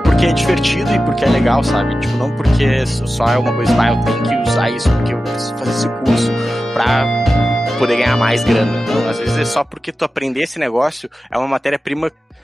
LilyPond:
<<
  \new Staff \with { instrumentName = "Lead electric guitar" } { \time 12/8 \key bes \mixolydian \tempo 4. = 50 r1. | r4. bes'4 f''8 f''8 d''4 c''8 bes'4 | }
  \new Staff \with { instrumentName = "Grand piano" } { \time 12/8 \key bes \mixolydian f'8 des'8 f'8 des'8 d'4 r4 aes''16 des''16 f''16 <g'' aes''>16 des''16 f''16 <bes' d''>8 | <d' f' aes' c''>8 <d' f' aes' c''>8 <d' f' aes' c''>8 <d' f' aes' c''>8 <d' f' aes' c''>8 <d' f' aes' c''>8 <d' f' aes' c''>8 <d' f' aes' c''>8 <d' f' aes' c''>8 <d' f' aes' c''>8 <d' f' aes' c''>8 <d' f' aes' c''>8 | }
  \new Staff \with { instrumentName = "Grand piano" } { \clef bass \time 12/8 \key bes \mixolydian <d aes c'>2 <d aes c'>8 r2. r8 | r1. | }
  \new Staff \with { instrumentName = "Tonewheel organ" } { \time 12/8 \key bes \mixolydian <d f aes bes>1. | <aes bes d' f'>1. | }
  \new Staff \with { instrumentName = "Clean electric guitar" } { \clef bass \time 12/8 \key bes \mixolydian <bes, f aes d'>8 r8 <bes, f aes d'>8 <f aes d'>8 r4 <bes, f aes d'>8 r4 <f aes d'>8 <bes, f aes d'>8 r8 | <bes, f aes d'>8 r8 <bes, f aes d'>8 <f aes d'>8 r4 <bes, f aes d'>8 r4 <f aes d'>8 <bes, f aes d'>8 r8 | }
  \new Staff \with { instrumentName = "Fingered electric bass" } { \clef bass \time 12/8 \key bes \mixolydian bes,,4. bes,,4 bes,8 bes,,4 bes,8 bes,,8 r8 bes,16 r16 | bes,4. bes,4 bes,8 bes,4 bes,8 bes,8 r8 bes,16 r16 | }
  \new DrumStaff \with { instrumentName = "Drums" } \drummode { \time 12/8 <hh bd>8 hh8 hh8 <hh sn>8 hh8 hh8 <hh bd>8 hh8 hh8 <hh sn>8 hh8 hh8 | <hh bd>8 hh8 hh8 <hh sn>8 hh8 hh8 <hh bd>8 hh8 hh8 <hh sn>8 hh8 hh8 | }
>>